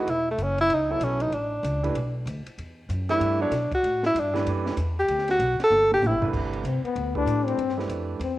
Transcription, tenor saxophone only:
0.00 F#4
0.09 E4
0.31 A3
0.43 C#4
0.61 E4
0.74 D#4
0.92 E4
1.04 C#4
1.22 D#4
1.34 D4
3.10 E4
3.42 D4
3.74 F#4
4.06 E4
4.20 D4
4.99 G4
5.31 F#4
5.64 A4
5.94 G4
6.06 E4

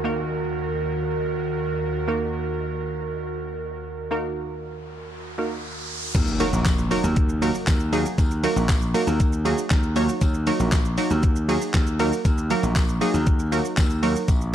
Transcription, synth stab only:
0.04 A#3 D#4 F#4 A#4
2.08 A#3 D#4 F#4 A#4
4.11 A#3 D#4 F#4 A#4
5.38 A#3 D#4 F#4 A#4
6.40 F#3 A#3 D#4 F#4 A#4
6.91 F#3 A#3 D#4 F#4 A#4
7.42 F#3 A#3 D#4 F#4 A#4
7.93 F#3 A#3 D#4 F#4 G#4
8.43 F#3 A#3 D#4 F#4 A#4
8.94 F#3 A#3 D#4 F#4 A#4
9.45 F#3 A#3 D#4 F#4 G#4
9.96 F#3 A#3 D#4 F#4 C#5
10.47 F#3 A#3 D#4 F#4 A#4
10.98 F#3 A#3 D#4 F#4 A#4
11.48 F#3 A#3 D#4 F#4 G#4
11.99 F#3 A#3 D#4 F#4 A#4
12.50 F#3 A#3 D#4 F#4 A#4
13.01 F#3 A#3 D#4 F#4 G#4
13.52 F#3 A#3 D#4 F#4 A#4
14.03 F#3 A#3 D#4 F#4 A#4

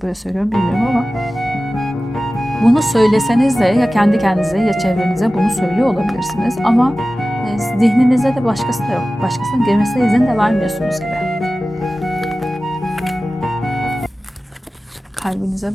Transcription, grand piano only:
0.54 A#2
0.74 C#3
0.94 A#2
1.14 A#2
1.54 C#3
1.74 C#3
1.94 A#2
2.14 A#2
2.35 C#3
2.55 A#2
2.75 A#2
3.15 C#3
3.36 C#3
3.55 A#2
3.76 D#3
3.96 F#3
4.16 D#3
4.36 D#3
4.77 F#3
4.96 F#3
5.17 D#3
5.37 D#3
5.57 F#3
5.77 D#3
5.97 D#3
6.38 F#3
6.57 F#3
6.77 D#3
6.98 A#2
7.18 C#3
7.38 A#2
7.58 A#2
7.99 C#3
8.18 C#3
8.38 A#2
8.59 A#2
8.79 C#3
8.99 A#2
9.20 A#2
9.60 C#3
9.80 C#3
9.99 A#2
10.20 D#3
10.40 F#3
10.61 D#3
10.80 D#3
11.21 F#3
11.40 F#3
11.61 D#3
11.81 D#3
12.01 F#3
12.21 D#3
12.41 D#3
12.82 F#3
13.02 F#3
13.22 D#3
13.43 A#2
13.63 C#3
13.83 A#2
14.03 A#2

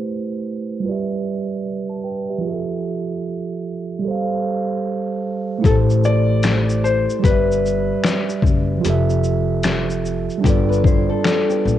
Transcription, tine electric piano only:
Already playing: A3 E4 G4 B4 C5
0.80 G3 F4
0.86 G4 B4 D5
0.92 E5
1.89 A5
2.04 B4 G5
2.30 G4 E5
2.38 F3 F4
2.44 G4 G#4
2.50 A4 E5
3.99 G3 G4
4.05 A4 C5
4.11 F5
5.58 A3 E4
5.64 G4 A4
5.70 C5
7.19 G3 G4
7.26 B4 D5
7.31 E5
8.78 F3 F4
8.84 G4 A4
8.90 E5
10.38 G3 D4
10.44 F4 A4
10.50 D5

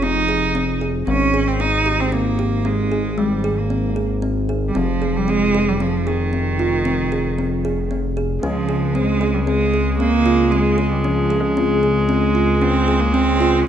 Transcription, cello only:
0.03 D#4
1.08 C#4
1.48 C4
1.61 D#4
2.00 C4
2.13 A#3
2.65 G#3
3.18 G3
3.58 A#3
4.68 G3
4.77 F3
5.17 G3
5.30 G#3
5.68 G3
5.82 F3
6.08 D#3
8.43 F3
8.95 G#3
9.34 G3
9.47 G#3
9.99 A#3
10.51 G#3
10.92 G3
11.04 F3
12.10 G#3
12.62 C4
13.00 A#3
13.13 C4
13.66 C#4

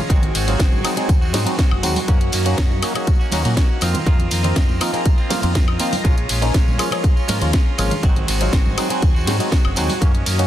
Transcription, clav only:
0.10 F#3 G#3 C4 D#4 F#4
0.48 F#3 G#3 C4 D#4 F4
0.84 F#3 G#3 C4 D#4 F#4
0.97 F#3 G#3 C4 D#4 G#4
1.33 F#3 G#3 C4 D#4 F#4
1.46 F#3 G#3 C4 D#4 F#4
1.83 F#3 G#3 C4 D#4 F#4
2.08 F#3 A#3 C#4 D#4 F#4
2.46 F#3 A#3 C#4 D#4 F#4
2.83 F#3 A#3 C#4 D#4 F#4
2.96 F#3 A#3 C#4 D#4 G#4
3.32 F#3 A#3 C#4 D#4 F#4
3.45 F#3 A#3 C#4 D#4 F#4
3.82 F3 A#3 C4 D#4 F4
4.07 F3 A#3 C4 D#4 F4
4.44 F3 A#3 C4 D#4 F4
4.81 F3 A#3 C4 D#4 F4
4.93 F3 A#3 C4 D#4 G#4
5.30 F3 A#3 C4 D#4 F4
5.42 F3 A#3 C4 D#4 F4
5.80 F3 A#3 C4 D#4 F4
6.04 F3 G#3 A#3 C#4 F4
6.42 F3 G#3 A#3 C#4 D#4
6.78 F3 G#3 A#3 C#4 F4
6.92 F3 G#3 A#3 C#4 G#4
7.29 F3 G#3 A#3 C#4 F4
7.41 F3 G#3 A#3 C#4 F4
7.78 F3 G#3 A#3 C#4 F4
8.03 F#3 G#3 C4 D#4 F#4
8.41 F#3 G#3 C4 D#4 F4
8.77 F#3 G#3 C4 D#4 F#4
8.90 F#3 G#3 C4 D#4 G#4
9.27 F#3 G#3 C4 D#4 F#4
9.40 F#3 G#3 C4 D#4 F#4
9.77 F#3 G#3 C4 D#4 F#4
10.01 F#3 A#3 C#4 D#4 F#4
10.39 F#3 A#3 C#4 D#4 F#4

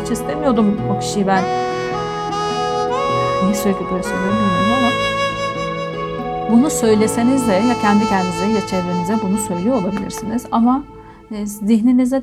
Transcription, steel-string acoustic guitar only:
Already playing: E3 B3 E4 G#4
0.19 B3
0.56 G#4
0.77 B2 G#4
1.13 E4
1.34 B3 E4
1.71 E4
1.91 E3
2.29 E4
2.50 B3
2.88 G#4
3.09 B2 G#4
3.46 E4
3.67 F#3
4.05 G#3
4.29 A2
4.68 A4
4.90 E3
5.31 E4
5.55 E3
5.93 G#4
6.18 B3
6.60 G#4
6.86 A2
6.91 E3
6.95 C#4
7.01 E4
7.06 A4

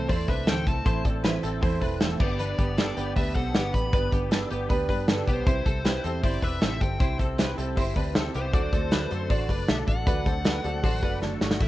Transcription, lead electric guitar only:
0.09 D5
0.28 E5
0.48 G5
0.67 A5
2.20 D5
3.17 E5
3.35 F#5
3.75 B5
5.28 C5
6.24 D5
6.43 E5
6.81 G5
8.36 C5
9.31 D5
9.69 E5
9.88 F#5
11.62 E5

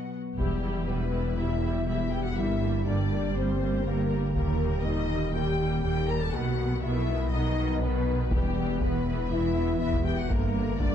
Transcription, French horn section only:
0.37 G3
0.87 B3
1.36 E4
1.88 E4
2.11 G4
2.24 F#4
2.36 E4
2.85 D4
3.34 C4
3.84 A#3
4.33 A#3
4.84 D#4
5.35 G4
5.84 G4
6.08 A#4
6.22 A4
6.33 F#4
6.83 E4
7.33 D#4
7.83 B3
8.32 G3
8.83 B3
9.31 E4
9.80 E4
10.05 G4
10.18 F#4
10.30 A#3
10.79 D4

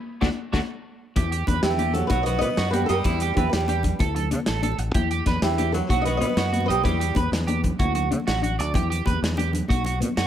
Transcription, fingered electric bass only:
0.22 D2
0.54 D2
1.17 E2
1.48 E2
1.63 E2
2.11 B1
2.42 B2
2.58 F#2
2.90 F#2
3.05 E2
3.37 E2
3.53 E2
4.00 D2
4.32 D3
4.48 A1
4.78 A1
4.95 E2
5.26 E2
5.42 E2
5.90 B1
6.21 B2
6.37 F#2
6.69 B1
6.85 E2
7.16 E2
7.32 E2
7.80 D2
8.11 D3
8.28 A1
8.60 D2
8.75 E2
9.07 E2
9.22 E2
9.70 B1
10.01 B2
10.17 F#2

